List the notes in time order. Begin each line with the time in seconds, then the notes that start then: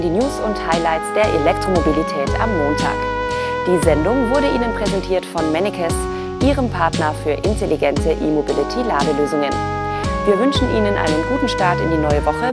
Already playing: G#1 G#2 F#3 G#3 D#4 F#4 G#4
0.20 D#4 F#4, ride, tambourine
0.72 G#3 B3 G#4, snare, ride, tambourine
1.23 F#1 D#4, ride, tambourine
1.75 F#3 G#3 C#5, kick, ride, tambourine
2.27 G#1 G#4 B4, kick, ride, tambourine
2.78 B3 D#4, snare, ride, tambourine
3.30 E1 D#4, ride, tambourine
3.82 F#1 F#3 A#4, kick, ride, tambourine
4.34 C#4 F#4, ride, tambourine
4.86 F#3 C#4, snare, ride, tambourine
5.38 E1 C#4 F#4 G#4, ride, tambourine
5.64 F#4
5.89 F#3 C#4, kick, ride, tambourine
6.41 F#1 A#4, kick, ride, tambourine
6.93 G#1 C#4, snare, ride, tambourine
7.44 F#1 F#4, kick, ride, tambourine
7.96 G#1 G#2 G#3 G#4, kick, ride
8.48 D#4 F#4, ride, tambourine
9.00 G#3 B3 G#4, snare, ride, tambourine
9.52 F#1 D#4, ride, tambourine
10.04 F#3 G#3 C#5, kick, ride, tambourine
10.55 G#1 G#4 B4, kick, ride, tambourine
11.07 B3 D#4, snare, ride, tambourine
11.58 C#2 D#4, ride, tambourine
12.10 D#2 D#3 A#4, kick, ride